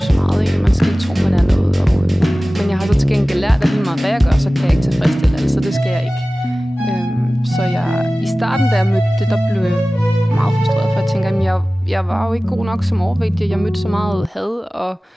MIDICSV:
0, 0, Header, 1, 5, 480
1, 0, Start_track
1, 0, Tempo, 705882
1, 67, Time_signature, 4, 2, 24, 8
1, 9693, End_track
2, 0, Start_track
2, 0, Title_t, "Violin section"
2, 0, Program_c, 0, 48
2, 3899, Note_on_c, 0, 76, 92
2, 4118, Note_off_c, 0, 76, 0
2, 4148, Note_on_c, 0, 78, 68
2, 4363, Note_off_c, 0, 78, 0
2, 4616, Note_on_c, 0, 80, 72
2, 4755, Note_off_c, 0, 80, 0
2, 5109, Note_on_c, 0, 78, 74
2, 5324, Note_off_c, 0, 78, 0
2, 5337, Note_on_c, 0, 76, 70
2, 5558, Note_off_c, 0, 76, 0
2, 5818, Note_on_c, 0, 78, 92
2, 6038, Note_off_c, 0, 78, 0
2, 6076, Note_on_c, 0, 76, 72
2, 6524, Note_off_c, 0, 76, 0
2, 6546, Note_on_c, 0, 73, 83
2, 6762, Note_off_c, 0, 73, 0
2, 6786, Note_on_c, 0, 71, 89
2, 7002, Note_off_c, 0, 71, 0
2, 7028, Note_on_c, 0, 69, 85
2, 7720, Note_off_c, 0, 69, 0
2, 9693, End_track
3, 0, Start_track
3, 0, Title_t, "Tine electric piano"
3, 0, Program_c, 1, 4
3, 0, Control_c, 1, 64, 127
3, 0, Note_on_c, 1, 49, 74
3, 0, Note_on_c, 1, 56, 73
3, 0, Note_on_c, 1, 73, 102
3, 62, Note_on_c, 1, 42, 91
3, 68, Note_off_c, 1, 73, 0
3, 69, Note_off_c, 1, 49, 0
3, 74, Control_c, 1, 64, 0
3, 79, Note_off_c, 1, 56, 0
3, 185, Control_c, 1, 64, 127
3, 551, Note_on_c, 1, 57, 81
3, 781, Note_on_c, 1, 54, 92
3, 1015, Note_off_c, 1, 42, 0
3, 1023, Note_on_c, 1, 42, 73
3, 1269, Note_on_c, 1, 52, 78
3, 1504, Note_on_c, 1, 66, 104
3, 1738, Note_off_c, 1, 54, 0
3, 1746, Note_on_c, 1, 54, 82
3, 1985, Note_off_c, 1, 42, 0
3, 1986, Note_off_c, 1, 54, 0
3, 1986, Note_off_c, 1, 66, 0
3, 1988, Note_off_c, 1, 52, 0
3, 1989, Note_off_c, 1, 57, 0
3, 1990, Note_on_c, 1, 49, 90
3, 1995, Control_c, 1, 64, 0
3, 2105, Control_c, 1, 64, 127
3, 2467, Note_on_c, 1, 61, 83
3, 2701, Note_on_c, 1, 59, 86
3, 2934, Note_off_c, 1, 49, 0
3, 2942, Note_on_c, 1, 49, 80
3, 3187, Note_on_c, 1, 52, 72
3, 3430, Note_on_c, 1, 63, 107
3, 3653, Note_off_c, 1, 59, 0
3, 3661, Note_on_c, 1, 59, 76
3, 3904, Note_off_c, 1, 49, 0
3, 3904, Note_off_c, 1, 59, 0
3, 3905, Note_on_c, 1, 47, 84
3, 3907, Note_off_c, 1, 52, 0
3, 3907, Note_off_c, 1, 61, 0
3, 3908, Note_off_c, 1, 63, 0
3, 3914, Control_c, 1, 64, 0
3, 4041, Control_c, 1, 64, 127
3, 4381, Note_on_c, 1, 59, 84
3, 4626, Note_on_c, 1, 57, 82
3, 4859, Note_off_c, 1, 47, 0
3, 4867, Note_on_c, 1, 47, 72
3, 5108, Note_on_c, 1, 52, 77
3, 5345, Note_on_c, 1, 64, 92
3, 5577, Note_off_c, 1, 57, 0
3, 5585, Note_on_c, 1, 57, 68
3, 5824, Note_off_c, 1, 59, 0
3, 5826, Note_off_c, 1, 57, 0
3, 5826, Note_off_c, 1, 64, 0
3, 5827, Note_off_c, 1, 47, 0
3, 5827, Note_off_c, 1, 52, 0
3, 5831, Note_on_c, 1, 45, 84
3, 5837, Control_c, 1, 64, 0
3, 5961, Control_c, 1, 64, 127
3, 6308, Note_on_c, 1, 57, 76
3, 6547, Note_on_c, 1, 52, 86
3, 6778, Note_off_c, 1, 45, 0
3, 6786, Note_on_c, 1, 45, 66
3, 7033, Note_on_c, 1, 49, 70
3, 7270, Note_on_c, 1, 73, 102
3, 7744, Note_on_c, 1, 42, 85
3, 7746, Note_off_c, 1, 45, 0
3, 7747, Note_off_c, 1, 52, 0
3, 7748, Note_off_c, 1, 57, 0
3, 7749, Note_off_c, 1, 73, 0
3, 7750, Note_off_c, 1, 49, 0
3, 7755, Control_c, 1, 64, 0
3, 7857, Control_c, 1, 64, 127
3, 8232, Note_on_c, 1, 57, 79
3, 8460, Note_on_c, 1, 54, 89
3, 8698, Note_off_c, 1, 42, 0
3, 8706, Note_on_c, 1, 42, 71
3, 8950, Note_on_c, 1, 52, 75
3, 9186, Note_on_c, 1, 66, 94
3, 9419, Note_off_c, 1, 54, 0
3, 9427, Note_on_c, 1, 54, 73
3, 9666, Note_off_c, 1, 42, 0
3, 9666, Note_off_c, 1, 66, 0
3, 9667, Note_off_c, 1, 54, 0
3, 9669, Note_off_c, 1, 52, 0
3, 9669, Note_off_c, 1, 57, 0
3, 9670, Note_on_c, 1, 49, 85
3, 9674, Control_c, 1, 64, 0
3, 9693, Note_off_c, 1, 49, 0
3, 9693, End_track
4, 0, Start_track
4, 0, Title_t, "Tuba"
4, 0, Program_c, 2, 58
4, 69, Note_on_c, 2, 30, 108
4, 430, Note_off_c, 2, 30, 0
4, 458, Note_on_c, 2, 28, 90
4, 539, Note_off_c, 2, 28, 0
4, 790, Note_on_c, 2, 30, 100
4, 1241, Note_off_c, 2, 30, 0
4, 1273, Note_on_c, 2, 30, 98
4, 1488, Note_off_c, 2, 30, 0
4, 1989, Note_on_c, 2, 37, 103
4, 2205, Note_off_c, 2, 37, 0
4, 2229, Note_on_c, 2, 37, 96
4, 2363, Note_off_c, 2, 37, 0
4, 3193, Note_on_c, 2, 35, 95
4, 3407, Note_off_c, 2, 35, 0
4, 3670, Note_on_c, 2, 37, 96
4, 3803, Note_off_c, 2, 37, 0
4, 9693, End_track
5, 0, Start_track
5, 0, Title_t, "Drums"
5, 67, Note_on_c, 9, 36, 114
5, 70, Note_on_c, 9, 42, 85
5, 135, Note_off_c, 9, 36, 0
5, 138, Note_off_c, 9, 42, 0
5, 215, Note_on_c, 9, 42, 51
5, 283, Note_off_c, 9, 42, 0
5, 313, Note_on_c, 9, 42, 82
5, 381, Note_off_c, 9, 42, 0
5, 456, Note_on_c, 9, 36, 92
5, 461, Note_on_c, 9, 42, 51
5, 524, Note_off_c, 9, 36, 0
5, 529, Note_off_c, 9, 42, 0
5, 544, Note_on_c, 9, 26, 76
5, 556, Note_on_c, 9, 38, 112
5, 612, Note_off_c, 9, 26, 0
5, 624, Note_off_c, 9, 38, 0
5, 696, Note_on_c, 9, 42, 58
5, 764, Note_off_c, 9, 42, 0
5, 785, Note_on_c, 9, 42, 80
5, 853, Note_off_c, 9, 42, 0
5, 939, Note_on_c, 9, 42, 53
5, 942, Note_on_c, 9, 36, 95
5, 1007, Note_off_c, 9, 42, 0
5, 1010, Note_off_c, 9, 36, 0
5, 1015, Note_on_c, 9, 42, 90
5, 1016, Note_on_c, 9, 36, 95
5, 1083, Note_off_c, 9, 42, 0
5, 1084, Note_off_c, 9, 36, 0
5, 1180, Note_on_c, 9, 42, 63
5, 1248, Note_off_c, 9, 42, 0
5, 1272, Note_on_c, 9, 36, 96
5, 1274, Note_on_c, 9, 42, 85
5, 1340, Note_off_c, 9, 36, 0
5, 1342, Note_off_c, 9, 42, 0
5, 1422, Note_on_c, 9, 42, 47
5, 1490, Note_off_c, 9, 42, 0
5, 1512, Note_on_c, 9, 26, 74
5, 1515, Note_on_c, 9, 38, 124
5, 1580, Note_off_c, 9, 26, 0
5, 1583, Note_off_c, 9, 38, 0
5, 1643, Note_on_c, 9, 42, 56
5, 1711, Note_off_c, 9, 42, 0
5, 1735, Note_on_c, 9, 42, 77
5, 1803, Note_off_c, 9, 42, 0
5, 1906, Note_on_c, 9, 42, 52
5, 1974, Note_off_c, 9, 42, 0
5, 1987, Note_on_c, 9, 36, 112
5, 1990, Note_on_c, 9, 42, 81
5, 2055, Note_off_c, 9, 36, 0
5, 2058, Note_off_c, 9, 42, 0
5, 2135, Note_on_c, 9, 42, 53
5, 2203, Note_off_c, 9, 42, 0
5, 2234, Note_on_c, 9, 42, 78
5, 2302, Note_off_c, 9, 42, 0
5, 2376, Note_on_c, 9, 36, 90
5, 2382, Note_on_c, 9, 42, 52
5, 2444, Note_off_c, 9, 36, 0
5, 2450, Note_off_c, 9, 42, 0
5, 2463, Note_on_c, 9, 26, 78
5, 2476, Note_on_c, 9, 38, 117
5, 2531, Note_off_c, 9, 26, 0
5, 2544, Note_off_c, 9, 38, 0
5, 2615, Note_on_c, 9, 42, 58
5, 2683, Note_off_c, 9, 42, 0
5, 2704, Note_on_c, 9, 42, 81
5, 2772, Note_off_c, 9, 42, 0
5, 2858, Note_on_c, 9, 42, 54
5, 2861, Note_on_c, 9, 36, 97
5, 2926, Note_off_c, 9, 42, 0
5, 2929, Note_off_c, 9, 36, 0
5, 2935, Note_on_c, 9, 36, 94
5, 2935, Note_on_c, 9, 42, 93
5, 3003, Note_off_c, 9, 36, 0
5, 3003, Note_off_c, 9, 42, 0
5, 3099, Note_on_c, 9, 38, 34
5, 3099, Note_on_c, 9, 42, 62
5, 3167, Note_off_c, 9, 38, 0
5, 3167, Note_off_c, 9, 42, 0
5, 3192, Note_on_c, 9, 36, 96
5, 3193, Note_on_c, 9, 42, 89
5, 3260, Note_off_c, 9, 36, 0
5, 3261, Note_off_c, 9, 42, 0
5, 3342, Note_on_c, 9, 42, 48
5, 3410, Note_off_c, 9, 42, 0
5, 3430, Note_on_c, 9, 26, 76
5, 3435, Note_on_c, 9, 38, 126
5, 3498, Note_off_c, 9, 26, 0
5, 3503, Note_off_c, 9, 38, 0
5, 3563, Note_on_c, 9, 42, 56
5, 3564, Note_on_c, 9, 36, 106
5, 3631, Note_off_c, 9, 42, 0
5, 3632, Note_off_c, 9, 36, 0
5, 3654, Note_on_c, 9, 42, 72
5, 3722, Note_off_c, 9, 42, 0
5, 3825, Note_on_c, 9, 42, 50
5, 3893, Note_off_c, 9, 42, 0
5, 9693, End_track
0, 0, End_of_file